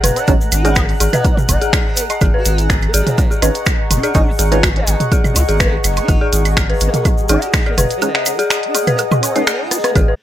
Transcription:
Already playing: ambient pad G#4 D#5 A#5 F#6, synth texture F#5
0.04 sub bass F#1, synth bell B4, closed hi-hat, mid tom, low woodblock, shaker
0.16 closed hi-hat, shaker
0.27 sub bass G#1, synth stab G#3 C#4 D#4, kick, closed hi-hat, high woodblock, shaker
0.41 shaker
0.52 sub bass G#1, closed hi-hat, claves, shaker
0.65 synth stab G#3 C#4 D#4, synth bell G#4, closed hi-hat, shaker
0.76 finger snap, kick, closed hi-hat, high woodblock, shaker
0.89 closed hi-hat
1.00 sub bass G#1, synth bell G#4, closed hi-hat, low woodblock, shaker
1.13 synth bell B4, closed hi-hat, mid tom, claves, shaker
1.24 kick, closed hi-hat, high woodblock, shaker
1.37 mid tom, shaker
1.49 sub bass F#1, kick, closed hi-hat, low woodblock, shaker
1.62 synth bell G#4, closed hi-hat, shaker
1.73 synth bell G#4, finger snap, kick, closed hi-hat, claves, high woodblock, shaker
1.97 closed hi-hat, shaker
2.10 synth bell D#5, closed hi-hat, low woodblock, shaker
2.21 sub bass G#1, synth bell G#4, kick, closed hi-hat, claves, high woodblock, shaker
2.34 synth bell B4
2.45 sub bass G#1, closed hi-hat, shaker
2.58 closed hi-hat, shaker
2.70 finger snap, kick, closed hi-hat, high woodblock, shaker
2.82 closed hi-hat, claves
2.94 sub bass G#1, synth bell G#4, closed hi-hat, shaker
3.07 closed hi-hat, mid tom, shaker
3.14 ambient pad C#6, kick, closed hi-hat, high woodblock, shaker
3.31 synth bell G#4, shaker
3.42 sub bass G#1, synth stab G#3 C#4 D#4, synth bell B4, closed hi-hat, claves, low woodblock, shaker
3.55 closed hi-hat, shaker
3.66 finger snap, kick, closed hi-hat, high woodblock, shaker
3.91 sub bass F#1, closed hi-hat, mid tom, low woodblock, shaker
4.03 synth bell G#4, closed hi-hat, claves, shaker
4.15 sub bass G#1, synth stab G#3 C#4 D#4, kick, closed hi-hat, high woodblock, shaker
4.39 sub bass G#1, synth bell G#4, closed hi-hat, shaker
4.52 synth stab G#3 C#4 D#4, synth bell B4, closed hi-hat, shaker
4.63 finger snap, kick, closed hi-hat, claves, high woodblock, shaker
4.76 closed hi-hat
4.87 sub bass G#1, closed hi-hat, shaker
5.00 closed hi-hat, mid tom, shaker
5.12 synth bell G#4, kick, closed hi-hat, high woodblock, shaker
5.24 mid tom, claves, shaker
5.36 sub bass C#2, closed hi-hat, low woodblock, shaker
5.49 sub bass G#1, synth bell G#4, closed hi-hat, shaker
5.60 synth bell B4, finger snap, kick, closed hi-hat, high woodblock, shaker
5.84 sub bass F#1, closed hi-hat, claves, shaker
5.97 closed hi-hat, low woodblock, shaker
6.08 sub bass G#1, kick, closed hi-hat, high woodblock, shaker
6.21 synth bell G#4
6.33 sub bass G#1, closed hi-hat, shaker
6.45 closed hi-hat, claves, shaker
6.57 synth bell G#4, finger snap, kick, closed hi-hat, high woodblock, shaker
6.70 synth bell B4, closed hi-hat
6.80 sub bass G#1, closed hi-hat, shaker
6.94 closed hi-hat, mid tom, shaker
7.01 ambient pad D#6, kick, closed hi-hat, claves, high woodblock, shaker
7.18 shaker
7.29 sub bass G#1, synth stab G#3 C#4 D#4, synth bell G#4, closed hi-hat, low woodblock, shaker
7.42 closed hi-hat, shaker
7.53 finger snap, kick, closed hi-hat, high woodblock, shaker
7.66 synth bell G#4, claves
7.78 sub bass F#1, synth bell B4, closed hi-hat, mid tom, low woodblock, shaker
7.91 closed hi-hat, shaker
8.02 synth stab G#3 C#4 D#4, closed hi-hat, high woodblock, shaker
8.15 finger snap, closed hi-hat
8.26 closed hi-hat, claves, shaker
8.39 synth bell G#4, closed hi-hat, shaker
8.50 finger snap, closed hi-hat, high woodblock, shaker
8.63 closed hi-hat
8.75 synth bell G#4, closed hi-hat, low woodblock, shaker
8.87 synth bell B4, closed hi-hat, mid tom, claves, shaker
8.98 closed hi-hat, high woodblock, shaker
9.11 mid tom, low woodblock, shaker
9.23 closed hi-hat, low woodblock, shaker
9.36 synth stab G#3 C#4 D#4, synth bell D#5, closed hi-hat, shaker
9.47 synth bell G#4, finger snap, closed hi-hat, claves, high woodblock, shaker
9.71 cross-stick, closed hi-hat, shaker
9.84 synth bell B4, cross-stick, closed hi-hat, low woodblock, shaker
9.95 sub bass G#1, synth bell G#4, synth texture F#5, kick, closed hi-hat, claves, high woodblock, shaker
10.08 synth bell B4

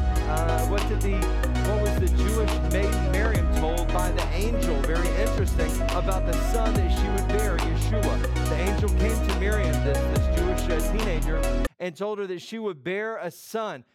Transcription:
Already playing: detuned saw bass G#1, supersaw synth B3 D#4 F#4 G#4 D#5, synth pluck D#5, soft synth lead F#5
0.16 supersaw synth B3 D#4 F#4 G#4 G#5, synth pluck G#5, closed hi-hat
0.27 soft synth lead F#5
0.37 closed hi-hat
0.48 supersaw synth B3 D#4 F#4 G#4 D#5, synth pluck D#5, soft synth lead F#5
0.58 open hi-hat
0.64 closed hi-hat
0.79 supersaw synth B3 D#4 F#4 G#4 F#5, synth pluck F#5, clap, closed hi-hat
1.01 closed hi-hat
1.12 soft synth lead D#5
1.22 supersaw synth B3 D#4 F#4 A#4 G#5, synth pluck G#5, closed hi-hat
1.43 detuned saw bass B1, cross-stick, closed hi-hat
1.55 supersaw synth B3 D#4 F#4 A#4 F#5, synth pluck F#5
1.65 supersaw synth B3 D#4 F#4 A#4 D#5, synth pluck D#5, closed hi-hat
1.76 soft synth lead D#5
1.86 supersaw synth B3 D#4 F#4 A#4 G#5, synth pluck G#5, closed hi-hat
1.97 kick
2.07 closed hi-hat
2.19 supersaw synth B3 D#4 F#4 A#4 D#5, synth pluck D#5
2.29 open hi-hat
2.34 closed hi-hat
2.40 soft synth lead D#5
2.50 supersaw synth B3 D#4 F#4 A#4 F#5, synth pluck F#5, clap, closed hi-hat
2.71 soft synth lead D#5, closed hi-hat
2.83 supersaw synth B3 D#4 F#4 A#4 D#5, synth pluck D#5
2.92 supersaw synth B3 D#4 F#4 A#4 F#5, synth pluck F#5, closed hi-hat
3.04 soft synth lead C#5
3.13 supersaw synth B3 D#4 F#4 A#4 G#5, synth pluck G#5, closed hi-hat
3.25 cross-stick
3.35 detuned saw bass E1, supersaw synth B3 D#4 E4 G#4 D#5, soft synth lead D#5, synth pluck D#5, kick, closed hi-hat
3.56 supersaw synth B3 D#4 E4 G#4 F#5, synth pluck F#5, closed hi-hat
3.68 soft synth lead D#5
3.78 closed hi-hat
3.89 supersaw synth B3 D#4 E4 G#4 D#5, soft synth lead D#5, synth pluck D#5
3.99 open hi-hat
4.05 closed hi-hat
4.20 supersaw synth B3 D#4 E4 G#4 E5, synth pluck G#5, clap, closed hi-hat
4.41 closed hi-hat
4.53 soft synth lead C#5
4.63 supersaw synth B3 C#4 E4 F#4 E5, synth pluck E5, closed hi-hat
4.84 detuned saw bass F#1, cross-stick, closed hi-hat
4.95 supersaw synth B3 C#4 E4 F#4 D#5, synth pluck D#5
5.05 supersaw synth B3 C#4 E4 F#4 C#5, synth pluck C#5, closed hi-hat
5.16 soft synth lead C#5
5.26 supersaw synth B3 C#4 E4 F#4 E5, synth pluck E5, closed hi-hat
5.38 kick
5.48 closed hi-hat
5.59 supersaw synth B3 C#4 E4 F#4 C#5, synth pluck C#5
5.69 open hi-hat
5.75 closed hi-hat
5.80 soft synth lead E5
5.90 supersaw synth B3 C#4 E4 F#4 D#5, synth pluck D#5, clap, closed hi-hat
6.11 soft synth lead D#5, closed hi-hat
6.33 supersaw synth B3 C#4 E4 F#4 E5, synth pluck E5, closed hi-hat
6.44 soft synth lead F#5
6.54 closed hi-hat
6.65 supersaw synth B3 C#4 E4 F#4 D#5, synth pluck D#5
6.75 detuned saw bass G#1, supersaw synth B3 D#4 F#4 G#4 D#5, synth pluck D#5, soft synth lead F#5, kick, closed hi-hat
6.96 supersaw synth B3 D#4 F#4 G#4 G#5, synth pluck G#5, closed hi-hat
7.08 soft synth lead F#5
7.18 closed hi-hat
7.29 supersaw synth B3 D#4 F#4 G#4 D#5, synth pluck D#5, soft synth lead F#5
7.39 open hi-hat
7.45 closed hi-hat
7.60 supersaw synth B3 D#4 F#4 G#4 F#5, synth pluck F#5, clap, closed hi-hat
7.82 closed hi-hat
7.93 soft synth lead D#5
8.03 supersaw synth B3 D#4 F#4 A#4 G#5, synth pluck G#5, closed hi-hat
8.24 detuned saw bass B1, cross-stick, closed hi-hat
8.36 supersaw synth B3 D#4 F#4 A#4 F#5, synth pluck F#5
8.46 supersaw synth B3 D#4 F#4 A#4 D#5, synth pluck D#5, closed hi-hat
8.57 soft synth lead D#5
8.67 supersaw synth B3 D#4 F#4 A#4 G#5, synth pluck G#5, closed hi-hat
8.78 kick
8.88 closed hi-hat
8.99 supersaw synth B3 D#4 F#4 A#4 D#5, synth pluck D#5
9.09 open hi-hat
9.15 closed hi-hat
9.21 soft synth lead D#5
9.30 supersaw synth B3 D#4 F#4 A#4 F#5, synth pluck F#5, clap, closed hi-hat
9.52 soft synth lead D#5, closed hi-hat
9.63 supersaw synth B3 D#4 F#4 A#4 D#5, synth pluck D#5
9.73 supersaw synth B3 D#4 F#4 A#4 F#5, synth pluck F#5, closed hi-hat
9.85 soft synth lead C#5
9.95 supersaw synth B3 D#4 F#4 A#4 G#5, synth pluck G#5, closed hi-hat
10.16 detuned saw bass E1, supersaw synth B3 D#4 E4 G#4 D#5, soft synth lead D#5, synth pluck D#5, kick, closed hi-hat
10.37 supersaw synth B3 D#4 E4 G#4 F#5, synth pluck F#5, closed hi-hat
10.48 soft synth lead D#5
10.58 closed hi-hat
10.70 supersaw synth B3 D#4 E4 G#4 D#5, soft synth lead D#5, synth pluck D#5
10.80 open hi-hat
10.85 closed hi-hat
11.01 supersaw synth B3 D#4 E4 G#4 E5, synth pluck G#5, clap, closed hi-hat
11.22 closed hi-hat
11.34 soft synth lead C#5
11.43 supersaw synth B3 C#4 E4 F#4 E5, synth pluck E5, closed hi-hat

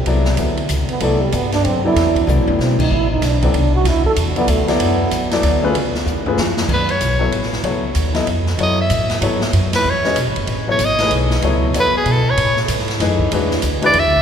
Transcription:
0.06 upright bass C2, grand piano F#3 B3 E4 A4 D5, ride
0.25 snare
0.37 upright bass D2, grand piano F#3 B3 E4 A4 E5, hi-hat pedal, ride
0.57 ride
0.69 upright bass C#2, hi-hat pedal, ride
0.89 trombone B3, muted upright bass stroke, ride
1.00 upright bass C2, grand piano F#3 B3 E4 A4 D5, trombone A3, ride
1.21 trombone G3
1.32 upright bass G2, trombone B3, hi-hat pedal, ride
1.52 trombone D4, snare, ride
1.65 upright bass F#2, trombone C4, ride
1.84 grand piano F#3 B3 E4 A4 D5, trombone E4
1.96 upright bass E2, snare, ride
2.16 kick, ride
2.27 upright bass C2, grand piano F#3 B3 E4 A4 D5, hi-hat pedal, high tom
2.38 upright bass A1
2.47 upright bass F#1, high tom
2.59 upright bass B1, trombone C4, snare
2.79 trombone D#4, kick, crash
2.91 upright bass A1, trombone E4
3.11 trombone D#4
3.22 upright bass B1, trombone D4, snare, hi-hat pedal, ride
3.42 grand piano F#3 B3 E4 A4 D5, trombone C4, kick, ride
3.54 upright bass C2, trombone D4, ride
3.75 trombone F#4
3.84 upright bass D2, trombone E4, snare, ride
4.04 trombone A4, muted upright bass stroke, kick
4.16 upright bass E2, hi-hat pedal, ride
4.36 grand piano F#3 B3 E4 A4 D5, trombone B3, ride
4.48 upright bass D2, trombone A3, hi-hat pedal, ride
4.67 grand piano F#3 B3 E4 A4 D5, trombone B3, snare, ride
4.80 upright bass F#2, ride
5.11 upright bass E2, hi-hat pedal, ride
5.31 grand piano F#3 B3 E4 A4 D5, snare, ride
5.43 upright bass D2, ride
5.62 grand piano A3 C#4 F4 G#4 B4
5.75 upright bass C#2, ride
5.94 muted upright bass stroke, snare
6.06 upright bass D#2, hi-hat pedal
6.26 grand piano A3 C#4 F4 G#4 B4, floor tom
6.37 upright bass F2, snare
6.57 snare
6.69 upright bass F#2, kick, crash
6.74 soprano saxophone B4
6.89 soprano saxophone C#5, ride
7.01 upright bass B1, hi-hat pedal, ride
7.19 grand piano F#3 B3 E4 A4 C#5
7.32 upright bass A1, ride
7.43 snare
7.53 snare
7.64 upright bass C#2, grand piano F#3 B3 E4 A4 C#5, ride
7.95 upright bass D#2, hi-hat pedal, ride
8.13 grand piano F#3 B3 E4 A4 D#5, snare, ride
8.27 upright bass F2, ride
8.46 snare
8.58 upright bass F#2, grand piano F#3 B3 E4 A4 C#5, ride
8.63 soprano saxophone D#5
8.81 soprano saxophone E5
8.90 upright bass A2, hi-hat pedal, ride
9.10 snare, ride
9.21 upright bass G#2, grand piano F#3 B3 E4 A4 C#5, ride
9.41 snare
9.53 upright bass F#2, ride
9.73 soprano saxophone B4, snare, ride
9.85 upright bass E2
9.90 soprano saxophone C#5
10.04 grand piano G#3 C#4 F#4 B4 D#5, snare
10.16 upright bass B1, hi-hat pedal, ride
10.27 upright bass A1
10.36 upright bass F#1, ride
10.47 upright bass A1, ride
10.68 grand piano F#3 B3 E4 A4 C#5, soprano saxophone C#5
10.79 upright bass G#1, hi-hat pedal, ride
10.85 soprano saxophone D#5
10.99 grand piano E3 A3 D#4 G#4 B4, snare, ride
11.11 upright bass B1, ride
11.30 snare
11.42 upright bass C#2, grand piano F#3 B3 E4 A4 C#5, ride
11.73 upright bass E2, grand piano F#3 B3 E4 A4 C#5, hi-hat pedal, ride
11.80 soprano saxophone B4
11.94 soprano saxophone G#4, muted upright bass stroke
12.05 upright bass B2, ride
12.12 soprano saxophone A4
12.30 soprano saxophone C#5
12.37 upright bass A2, ride
12.57 snare
12.68 upright bass G#2, hi-hat pedal, ride
12.79 snare
12.88 snare, ride
13.00 upright bass F#2, grand piano E3 A3 D#4 G#4 B4, snare, ride
13.19 kick
13.31 upright bass E2, grand piano G#3 D4 E4 F#4 B4, ride
13.51 snare
13.62 upright bass D2, hi-hat pedal, ride
13.82 grand piano G#3 D4 E4 F#4 B4, ride
13.86 soprano saxophone D5
13.93 upright bass E2, ride
13.99 soprano saxophone E5
14.06 upright bass D2
14.16 upright bass B1

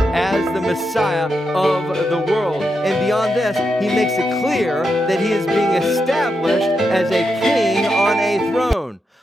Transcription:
Already playing: nylon-string guitar C4 E4 A4
0.00 nylon-string guitar E2, charango E4 A4 E5 A5
0.16 charango E4 A4 A5
0.30 nylon-string guitar C4 E4 A4, charango E4 A4 C5 E5 A5
0.47 bombo rim
0.63 nylon-string guitar C4 E4 A4, charango E4 A4 E5 A5
0.80 charango E4 A4 A5
0.96 nylon-string guitar D3, charango A4 D5 F#5, pan flute B4
1.29 pan flute A4, charango A4 D5 F#5
1.46 charango D5 F#5
1.61 nylon-string guitar D4 F#4 A4, pan flute A4, charango A4 D5 F#5
1.93 nylon-string guitar D4 F#4 A4, charango A4 D5, pan flute B4
1.97 charango F#5
2.13 charango D5 F#5
2.26 pan flute A4, charango A4 D5 F#5
2.51 pan flute E5
2.59 nylon-string guitar D4 F#4 A4, charango A4 D5 F#5, pan flute D5
2.75 charango D5 F#5
2.89 pan flute B4, charango B4 D#5 F#5
2.94 nylon-string guitar B2
3.21 charango B4 D#5 F#5, pan flute D#5
3.39 charango D#5 F#5
3.53 charango B4 D#5 F#5, pan flute D#5
3.58 nylon-string guitar B3 D#4 F#4
3.87 nylon-string guitar B3, charango B4 D#5 F#5, pan flute F#5
3.92 nylon-string guitar D#4 F#4
4.03 charango D#5 F#5
4.19 charango B4 D#5 F#5
4.50 nylon-string guitar B3, charango B4 D#5 F#5
4.55 nylon-string guitar D#4 F#4
4.68 charango D#5 F#5
4.84 nylon-string guitar E3, charango E4 G4 B4 E5 G5, pan flute B4
5.11 pan flute B4
5.15 charango E4 B4 E5 G5, pan flute A4
5.32 charango E4 B4 G5
5.47 nylon-string guitar B3 E4 G4, charango E4 G4 B4 E5 G5, pan flute A4
5.80 nylon-string guitar B3 E4 G4, charango E4 B4 E5 G5, pan flute B4
5.97 charango E4 B4 G5
6.06 pan flute B4
6.12 charango E4 G4 B4 E5 G5, pan flute A4
6.43 nylon-string guitar B3 E4 G4, charango E4 B4 E5 G5, pan flute D5
6.61 charango E4 B4 G5
6.77 nylon-string guitar A2, charango E4 A4 C5 E5 A5, pan flute C5
7.11 charango E4 A4 E5 A5, pan flute E5
7.27 charango E4 A4 A5
7.41 nylon-string guitar C4 E4 A4, charango E4 A4 C5 E5 A5, pan flute E5
7.74 nylon-string guitar C4 E4 A4, charango E4 A4 E5 A5, pan flute G5
7.82 pan flute E5
7.89 charango E4 A4 A5, pan flute G5
8.05 charango E4 A4 C5 E5 A5
8.38 nylon-string guitar C4 E4 A4, charango E4 A4 E5 A5
8.53 charango E4 A4 A5

